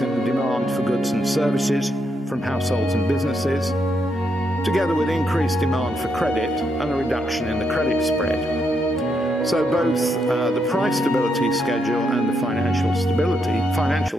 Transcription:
Already playing: cello C#3, viola A#3, violin F#4 C#5
0.59 cello C#3, viola G#3, violin F4
2.38 cello F#2, viola A#3, violin F#4 D#5
2.82 viola C#4, violin A#4
3.25 cello F#2, viola A#3, violin F#4 C#5
3.69 viola C#4, violin A#4
4.14 cello F#2, viola A#3, violin F#4 A#5
4.56 viola C#4, violin A#4
4.98 cello F#2, viola A#3, violin F#4
5.39 viola C#4, violin A#4 G#5
5.79 cello D#2, viola A#3, violin F#4 F#5
6.20 viola D#4, violin A#4
6.60 cello D#2, viola A#3, violin F#4 F5
7.01 viola D#4, violin A#4
7.40 cello D#2, viola A#3, violin F#4 D#5
7.81 viola D#4, violin A#4
8.20 cello D#2, viola A#3, violin F#4
8.59 viola D#4, violin A#4
8.99 cello B2, viola B3, violin G#4 C#5
9.40 viola D#4, violin B4
9.81 cello B2, viola B3, violin G#4 B4
10.25 viola D#4, violin B4
10.71 cello C#3, viola A#3, violin F#4 A#5
11.15 viola C#4, violin A#4
11.59 cello C#3, viola C#4, violin F4 G#5
12.04 viola B3, violin G#4
12.49 cello F#2, viola C#4, violin F#4 F#5
12.94 viola A#3, violin A#4
13.39 cello F#2, viola C#4, violin D#4
13.85 viola A#3

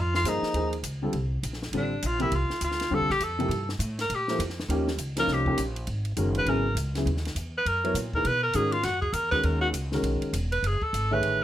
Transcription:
Already playing: upright bass F2
0.00 tenor saxophone F4
0.15 tenor saxophone F4, snare
0.24 upright bass G2, grand piano F3 A#3 D#4 G#4 C5, hi-hat pedal, ride
0.28 tenor saxophone D#4
0.42 muted upright bass stroke, snare
0.54 upright bass D#2, grand piano F3 A#3 D#4 G#4 C5, ride
0.73 ride
0.83 upright bass C#2, hi-hat pedal, ride
1.02 grand piano D3 G3 C4 F4 A4
1.13 upright bass C2, ride
1.43 upright bass A#1, hi-hat pedal, ride
1.53 snare
1.63 snare
1.72 upright bass A1, grand piano D3 G3 C4 F4 A4, ride
1.77 tenor saxophone D4
2.02 upright bass A#1, hi-hat pedal, ride
2.07 tenor saxophone F4
2.19 grand piano C3 F3 A#3 E4 G4, tenor saxophone E4, ride
2.32 upright bass C2, tenor saxophone F4, ride
2.50 snare
2.61 upright bass D2, tenor saxophone F4, hi-hat pedal, ride
2.71 snare
2.80 snare, ride
2.90 upright bass E2, grand piano D3 G3 C4 F4 A4, tenor saxophone A4
3.00 upright bass C2
3.10 upright bass A#1, tenor saxophone G4, snare
3.20 upright bass F2, tenor saxophone A4, hi-hat pedal, ride
3.39 grand piano C3 F3 A#3 E4 G4, ride
3.48 upright bass G2, ride
3.69 snare
3.79 upright bass A2, hi-hat pedal, ride
3.99 tenor saxophone A#4, snare, ride
4.10 upright bass A#2, ride
4.15 tenor saxophone G4
4.28 grand piano F3 A#3 E4 A4 C5, snare
4.39 upright bass F2, hi-hat pedal, ride
4.50 snare
4.60 snare
4.69 upright bass D#2, grand piano F3 A#3 C#4 D#4 G4, ride
4.88 snare
4.98 upright bass C#2, hi-hat pedal, ride
5.16 grand piano F3 A#3 C#4 D#4 F4, tenor saxophone A#4, snare, ride
5.28 upright bass C2, snare
5.33 tenor saxophone G4
5.46 grand piano F3 A#3 C#4 D#4 G4, kick
5.58 upright bass A#1, hi-hat pedal, ride
5.76 ride
5.87 upright bass G#1, ride
6.05 ride
6.16 upright bass F#1, grand piano D#3 G#3 C#4 F#4 A#4, hi-hat pedal, ride
6.35 tenor saxophone B4, ride
6.45 upright bass G#1, grand piano C#3 F#3 B3 E4 G#4, tenor saxophone A#4, ride
6.75 upright bass C#2, hi-hat pedal, ride
6.95 grand piano C#3 F#3 B3 E4 G#4, snare, ride
7.06 upright bass D#2, ride
7.17 snare
7.25 snare, ride
7.35 upright bass E2, hi-hat pedal, ride
7.58 tenor saxophone B4
7.65 upright bass F#2, tenor saxophone A#4, ride
7.84 grand piano F#3 B3 E4 A#4 C#5, ride
7.94 upright bass A#2, hi-hat pedal, ride
8.13 grand piano E3 A#3 D#4 G#4 B4, tenor saxophone A#4, kick
8.25 upright bass B2, tenor saxophone B4, ride
8.43 tenor saxophone A#4
8.53 upright bass G#2, grand piano D#3 G#3 C#4 F#4 A#4, tenor saxophone G#4, hi-hat pedal, ride
8.72 tenor saxophone F4, ride
8.83 upright bass F#2, tenor saxophone F#4, snare, ride
9.01 tenor saxophone G#4, kick
9.13 upright bass E2, tenor saxophone A#4, hi-hat pedal, ride
9.31 grand piano D#3 G#3 C#4 F#4 A#4, tenor saxophone B4, kick
9.43 upright bass D#2, tenor saxophone A#4, ride
9.61 tenor saxophone F#4
9.73 upright bass C#2, hi-hat pedal, ride
9.92 grand piano D#3 G#3 C#4 F#4 A#4, snare
10.03 upright bass B1, ride
10.22 muted upright bass stroke, ride
10.33 upright bass E1, hi-hat pedal, ride
10.52 tenor saxophone B4, ride
10.62 upright bass F#1, ride
10.67 tenor saxophone G#4
10.82 tenor saxophone A4, muted upright bass stroke, kick
10.93 upright bass G#1, hi-hat pedal, ride
11.11 grand piano D#3 A3 G#4 C#5 E5, tenor saxophone B4
11.21 upright bass A1, ride

